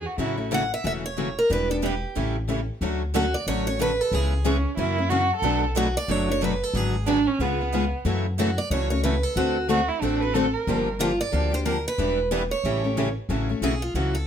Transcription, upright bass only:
0.18 0.71 A1 medium
0.84 1.37 E1 medium
1.50 2.02 E1 medium
2.16 2.68 A1 medium
2.81 3.33 D2 medium
3.47 3.99 A1 medium
4.12 4.64 C#2 medium
4.77 5.30 F#2 medium
5.42 5.95 B1 medium
6.08 6.61 F#1 medium
6.74 7.26 G#1 medium
7.39 7.92 C#2 medium
8.05 8.57 F#2 medium
8.70 9.23 C#2 medium
9.36 9.88 D2 medium
10.02 10.54 A1 medium
10.67 11.20 G1 medium
11.33 11.85 D2 medium
11.98 12.51 E1 medium
12.64 13.16 A1 medium
13.29 13.55 A1 medium
13.62 13.90 B1 medium
13.94 14.22 C#2 medium

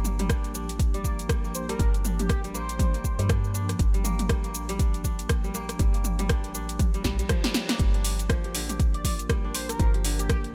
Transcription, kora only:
0.00 0.18 G3 medium
0.00 1.04 A#3 medium
0.00 0.23 D4 medium
0.19 0.93 G3 loud
0.30 0.54 D4 medium
0.54 1.79 D4 medium
0.94 1.28 G3 medium
1.04 1.44 A#3 loud
1.29 1.68 G3 medium
1.44 2.54 A#3 medium
1.69 2.43 G3 loud
1.79 2.04 D4 medium
2.04 3.29 D4 medium
2.44 2.78 G3 medium
2.54 2.94 A#3 loud
2.79 3.18 G3 medium
2.94 4.04 A#3 medium
3.19 3.93 G3 loud
3.29 3.54 D4 medium
3.54 4.79 D4 medium
3.94 4.28 G3 medium
4.04 4.44 A#3 loud
4.29 4.68 G3 medium
4.44 5.54 A#3 medium
4.69 5.43 G3 loud
4.79 5.04 D4 medium
5.04 6.29 D4 medium
5.44 5.78 G3 medium
5.54 5.94 A#3 loud
5.79 6.18 G3 medium
5.94 7.69 A#3 medium
6.19 6.93 G3 loud
6.29 6.54 D4 medium
6.54 7.94 D4 medium
6.94 7.03 G3 medium
7.05 7.18 G3 loud
7.19 7.43 G3 medium
7.29 7.84 F3 loud
7.44 7.78 G3 loud
7.69 9.62 A#3 medium
7.79 8.60 G3 medium
7.94 9.44 D4 medium
8.29 8.59 F3 medium
8.44 8.69 G4 medium
8.55 10.03 D3 medium
8.69 9.94 G4 medium
9.04 10.54 F4 medium
9.29 10.10 G3 medium
9.44 10.54 D4 medium
9.80 10.10 F3 medium
9.94 10.19 G4 medium
10.04 10.54 D3 medium
10.19 10.54 G4 medium

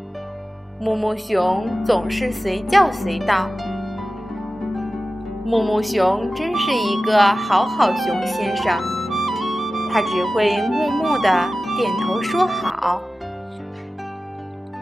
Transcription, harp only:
1.39 2.73 D2 medium
1.71 2.03 A3 soft
1.71 2.03 D4 soft
1.71 2.04 F#4 soft
2.03 2.34 A3 soft
2.03 2.35 D4 soft
2.03 2.36 F#4 soft
2.35 4.28 A3 soft
2.35 4.29 D4 soft
2.35 3.00 F#4 soft
2.67 4.02 E2 medium
3.00 3.32 G3 soft
3.00 3.33 E4 soft
3.00 3.33 F#4 medium
3.33 3.63 G3 soft
3.33 3.65 E4 soft
3.33 3.65 F#4 soft
3.65 4.02 G3 soft
3.65 6.26 E4 soft
3.65 4.29 F#4 soft
3.98 5.30 D2 soft
4.29 4.60 A3 soft
4.29 4.60 D4 soft
4.29 4.61 F#4 soft
4.60 4.92 A3 soft
4.60 4.92 D4 soft
4.60 4.93 F#4 soft
4.92 6.84 A3 soft
4.92 5.56 D4 soft
4.92 5.31 F#4 soft
5.25 6.58 G2 medium
5.55 5.87 B3 soft
5.55 5.88 D4 soft
5.59 5.88 G4 medium
5.88 6.21 B3 soft
5.88 6.21 D4 soft
5.88 6.22 G4 soft
6.21 9.32 B3 soft
6.21 6.85 D4 soft
6.21 6.91 G4 soft
6.53 7.85 D2 medium
6.84 7.48 A3 soft
6.84 7.49 D4 soft
6.84 7.50 F#4 soft
7.18 7.85 A2 medium
7.49 9.37 A3 soft
7.49 9.39 D4 soft
7.49 8.13 F#4 soft
7.81 9.13 E2 medium
8.12 8.75 G3 soft
8.12 8.76 E4 soft
8.12 8.77 F#4 medium
8.44 9.13 B2 medium
8.76 9.13 G3 soft
8.76 11.37 E4 soft
8.76 9.41 F#4 soft
9.07 10.41 D2 medium
9.37 10.04 A3 soft
9.37 10.04 D4 soft
9.42 10.05 F#4 medium
9.73 10.41 A2 medium
10.04 11.96 A3 soft
10.04 10.67 D4 soft
10.04 10.43 F#4 soft
10.37 11.05 G2 medium
10.67 11.31 B3 soft
10.67 11.31 D4 soft
10.67 11.32 G4 medium
11.01 11.63 D2 medium
11.32 12.70 B3 soft
11.32 11.97 D4 soft
11.32 12.04 G4 soft
11.64 12.70 D2 medium
11.97 12.60 A3 soft
11.97 12.60 D4 soft
11.97 12.61 F#4 soft
12.29 12.70 A2 soft
12.60 12.70 A3 soft
12.60 12.70 D4 soft
12.60 12.70 F#4 soft

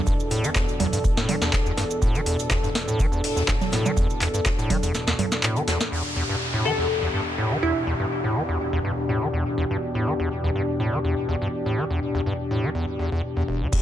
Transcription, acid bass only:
0.07 0.14 G2 medium
0.31 0.45 A2 medium
0.44 0.50 E3 loud
0.55 0.66 E2 medium
0.80 0.87 E2 loud
0.93 0.99 G2 medium
1.17 1.30 A2 medium
1.29 1.36 E3 loud
1.42 1.51 E2 medium
1.66 1.72 E2 loud
1.77 1.85 G2 medium
2.02 2.16 A2 medium
2.15 2.21 E3 loud
2.26 2.37 E2 medium
2.51 2.58 E2 loud
2.63 2.70 G2 medium
2.88 3.01 A2 medium
2.99 3.06 E3 loud
3.12 3.22 E2 medium
3.36 3.43 E2 loud
3.48 3.55 G2 medium
3.72 3.87 A2 medium
3.85 3.92 E3 loud
3.97 4.08 E2 medium
4.21 4.28 E2 loud
4.34 4.41 G2 medium
4.59 4.71 A2 medium
4.70 4.77 E3 loud
4.83 4.92 E2 medium
5.07 5.14 E2 loud
5.19 5.26 G2 medium
5.43 5.58 A2 medium
5.56 5.62 E3 loud
5.68 5.78 E2 medium
5.92 6.03 E2 medium
6.16 6.24 E2 loud
6.29 6.36 G2 medium
6.54 6.67 A2 medium
6.65 6.72 E3 loud
6.78 6.88 E2 medium
7.03 7.09 E2 loud
7.14 7.21 G2 medium
7.38 7.53 A2 medium
7.51 7.58 E3 loud
7.63 7.73 E2 medium
7.87 7.94 E2 loud
8.00 8.06 G2 medium
8.24 8.37 A2 medium
8.36 8.43 E3 loud
8.49 8.58 E2 medium
8.73 8.80 E2 loud
8.85 8.92 G2 medium
9.09 9.23 A2 medium
9.22 9.28 E3 loud
9.34 9.44 E2 medium
9.58 9.65 E2 loud
9.71 9.77 G2 medium
9.95 10.08 A2 medium
10.07 10.14 E3 loud
10.20 10.29 E2 medium
10.44 10.50 E2 loud
10.55 10.63 G2 medium
10.80 10.94 A2 medium
10.93 10.99 E3 loud
11.04 11.15 E2 medium
11.29 11.36 E2 loud
11.42 11.48 G2 medium
11.66 11.79 A2 medium
11.78 11.85 E3 loud
11.90 12.00 E2 medium
12.15 12.21 E2 loud
12.26 12.33 G2 medium
12.51 12.65 A2 medium
12.64 12.70 E3 loud
12.75 12.86 E2 medium
12.99 13.10 E2 medium
13.12 13.22 E2 loud
13.37 13.43 E2 loud
13.48 13.63 E1 medium
13.61 13.68 E2 medium
13.73 13.82 E2 medium

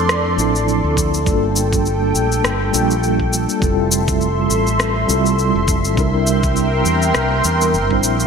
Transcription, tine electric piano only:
0.00 0.35 F3 medium
0.00 0.35 C4 medium
0.00 0.36 D4 medium
0.00 0.36 E4 medium
0.00 0.37 A4 medium
0.36 1.23 F3 medium
0.36 1.23 C4 medium
0.36 1.24 D4 medium
0.36 1.25 E4 medium
0.41 1.25 A4 medium
1.24 2.70 G3 medium
1.24 2.70 A#3 medium
1.24 2.71 D4 medium
1.24 2.71 F4 medium
1.29 2.72 A4 medium
2.72 3.58 G3 medium
2.72 3.59 A#3 medium
2.72 3.59 D4 medium
2.72 3.60 F4 medium
2.76 3.60 A4 medium
3.60 5.05 G3 medium
3.60 5.06 C4 medium
3.60 5.06 E4 medium
3.60 5.07 F4 medium
3.64 5.07 A4 medium
5.07 5.93 G3 medium
5.07 5.94 C4 medium
5.07 5.94 E4 medium
5.07 5.95 F4 medium
5.12 5.96 A4 medium
5.95 7.40 G3 medium
5.95 7.41 C4 medium
5.95 7.41 D4 medium
5.95 7.42 E4 medium
6.00 7.43 A#4 medium
7.90 8.05 G3 medium
7.90 8.05 C4 medium
7.90 8.06 D4 medium
7.90 8.06 E4 medium
7.90 8.06 C5 medium

